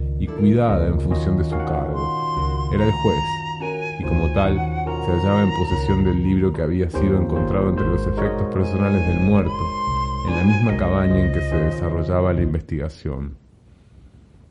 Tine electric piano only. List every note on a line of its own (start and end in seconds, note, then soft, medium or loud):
0.00 1.10 D#3 medium
0.00 0.68 C#4 medium
0.00 0.69 F4 medium
0.00 0.69 A#4 medium
0.00 1.12 D5 medium
0.00 0.69 D#5 medium
0.68 1.06 C#3 medium
0.68 1.06 C#4 medium
0.68 1.06 F4 medium
0.68 1.06 A#4 medium
0.68 1.07 D#5 medium
1.10 1.48 D#3 medium
1.10 1.48 C#4 medium
1.10 1.48 F4 medium
1.10 1.48 F#4 medium
1.10 1.49 D#5 medium
1.51 3.03 D#3 medium
1.51 3.03 C#4 medium
1.51 3.04 F#4 medium
1.51 1.60 F5 medium
1.60 3.07 F#5 loud
4.02 4.40 C#4 medium
4.02 4.40 D#4 medium
4.02 4.40 F4 medium
4.02 4.40 F#4 medium
4.02 4.41 C5 medium
4.43 4.81 D#3 medium
4.43 4.82 C#4 medium
4.43 4.82 D#4 medium
4.43 4.82 F#4 medium
4.43 4.82 F#5 medium
4.86 6.37 D#3 medium
4.86 6.37 C#4 medium
4.86 6.37 F4 medium
4.86 6.37 F#4 medium
4.86 6.38 A#4 medium
6.94 7.31 D#3 medium
6.94 7.31 A#3 medium
6.94 7.31 C#4 medium
6.94 7.32 F4 medium
6.94 7.32 G4 medium
6.94 7.32 C5 loud
7.35 7.73 D#3 medium
7.35 7.73 A#3 medium
7.35 7.73 C#4 medium
7.35 7.73 F4 medium
7.35 7.73 G4 medium
7.35 7.73 C5 medium
7.76 8.14 G#3 medium
7.76 8.14 D#4 medium
7.76 8.14 F#4 medium
7.76 8.15 A#4 medium
7.76 8.15 C5 loud
8.17 9.69 G#3 loud
8.17 9.69 D#4 medium
8.17 9.70 F#4 medium
8.17 9.70 A#4 medium
8.17 8.26 C#5 medium
8.25 9.73 D#5 loud
10.68 11.06 G#3 medium
10.68 11.06 D#4 medium
10.68 11.06 F#4 medium
10.68 11.07 A#4 medium
10.68 11.07 D#5 medium
11.09 11.47 C#3 medium
11.09 11.48 C#4 medium
11.09 11.48 F4 medium
11.09 11.48 C5 medium
11.09 11.48 D#5 medium
11.51 12.53 D#3 medium
11.51 12.53 C#4 medium
11.51 12.53 F4 medium
11.51 12.53 C5 medium
11.51 12.53 D#5 medium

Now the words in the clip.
y cuidada en función de su cargo. Era el juez, y como tal se hallaba en posesión del libro que había sido encontrado entre los efectos personales del muerto, en la misma cabaña en que se desarrollaba la investigación.